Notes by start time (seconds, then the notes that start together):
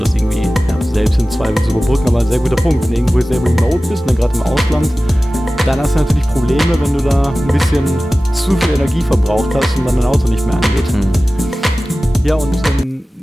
Already playing: E3 C4 G4 A4
0.05 A1, kick, closed hi-hat, shaker
0.19 closed hi-hat
0.31 shaker
0.44 closed hi-hat, low conga, shaker
0.56 kick, cross-stick, closed hi-hat, shaker
0.69 D2, closed hi-hat, high conga
0.81 kick, high conga, shaker
0.94 A1, closed hi-hat, shaker
1.06 kick, closed hi-hat, shaker
1.20 closed hi-hat
1.31 high conga, shaker
1.45 cross-stick, shaker
1.57 kick, cross-stick, closed hi-hat, shaker
1.70 closed hi-hat, high conga, low conga
1.82 G1, shaker
1.95 closed hi-hat, shaker
2.07 A1, kick, closed hi-hat, shaker
2.20 closed hi-hat, shaker
2.31 shaker
2.45 closed hi-hat, low conga, shaker
2.57 kick, cross-stick, closed hi-hat, shaker
2.70 D2, closed hi-hat, high conga
2.82 kick, high conga, shaker
2.96 A1, closed hi-hat, shaker
3.07 kick, closed hi-hat, low conga, shaker
3.21 closed hi-hat
3.32 high conga, low conga, shaker
3.46 E2, cross-stick, shaker
3.58 kick, cross-stick, closed hi-hat, shaker
3.71 closed hi-hat, high conga
3.83 low conga, shaker
3.96 closed hi-hat, shaker
4.08 A1 D3 A3 F4, kick, closed hi-hat, shaker
4.22 closed hi-hat
4.34 shaker
4.46 closed hi-hat, low conga, shaker
4.58 kick, cross-stick, clap, closed hi-hat, shaker
4.72 D2, closed hi-hat, high conga
4.83 kick, high conga, shaker
4.97 A1, closed hi-hat, shaker
5.09 kick, closed hi-hat, shaker
5.22 closed hi-hat
5.34 high conga, shaker
5.47 cross-stick, shaker
5.59 kick, cross-stick, clap, closed hi-hat, shaker
5.72 closed hi-hat, high conga, low conga
5.84 G1, shaker
5.97 closed hi-hat, shaker
6.09 A1, kick, closed hi-hat, shaker
6.23 closed hi-hat
6.35 shaker
6.48 closed hi-hat, low conga, shaker
6.60 kick, cross-stick, clap, closed hi-hat, shaker
6.74 D2, closed hi-hat, high conga
6.85 kick, high conga, shaker
6.99 A1, closed hi-hat, shaker
7.10 kick, closed hi-hat, low conga, shaker
7.24 closed hi-hat
7.35 high conga, low conga, shaker
7.49 E2, cross-stick, shaker
7.61 kick, cross-stick, clap, closed hi-hat, shaker
7.74 closed hi-hat, high conga
7.86 low conga, shaker
7.99 closed hi-hat, shaker
8.12 A1, kick, closed hi-hat, shaker
8.25 closed hi-hat
8.37 shaker
8.50 closed hi-hat, low conga, shaker
8.62 kick, cross-stick, clap, closed hi-hat, shaker
8.75 D2, closed hi-hat, high conga
8.87 kick, high conga, shaker
9.00 A1, closed hi-hat, shaker
9.12 kick, closed hi-hat, shaker
9.26 closed hi-hat
9.38 high conga, shaker
9.50 cross-stick, shaker
9.62 kick, cross-stick, clap, closed hi-hat, shaker
9.76 closed hi-hat, high conga, low conga
9.88 G1, shaker
10.01 closed hi-hat, shaker
10.14 A1, kick, closed hi-hat, shaker
10.26 closed hi-hat, shaker
10.38 shaker
10.52 closed hi-hat, low conga, shaker
10.64 kick, cross-stick, clap, closed hi-hat, shaker
10.77 D2, clap, closed hi-hat, high conga, shaker
10.88 kick, high conga, shaker
11.01 A1, closed hi-hat, shaker
11.14 kick, closed hi-hat, high conga, low conga, shaker
11.27 closed hi-hat, shaker
11.39 high conga, low conga, shaker
11.53 cross-stick, closed hi-hat, shaker
11.65 kick, cross-stick, clap, closed hi-hat, shaker
11.78 closed hi-hat, high tom, high conga, shaker
11.90 mid tom, low conga, shaker
12.03 E1, closed hi-hat, mid tom, shaker
12.15 A1 C3 G3 E4 A4, kick, closed hi-hat, shaker
12.28 closed hi-hat
12.39 shaker
12.52 closed hi-hat, low conga, shaker
12.66 kick, cross-stick, clap, closed hi-hat, shaker
12.79 D2, closed hi-hat, high conga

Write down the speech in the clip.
das irgendwie ja, selbst im Zweifel zu überbrücken. Aber ein sehr guter Punkt. Wenn du irgendwo sehr remote bist und dann gerade im Ausland, dann hast du natürlich Probleme, wenn du da ein bisschen zu viel Energie verbraucht hast und dann dein Auto nicht mehr angeht. Hm. Ja, und ähm,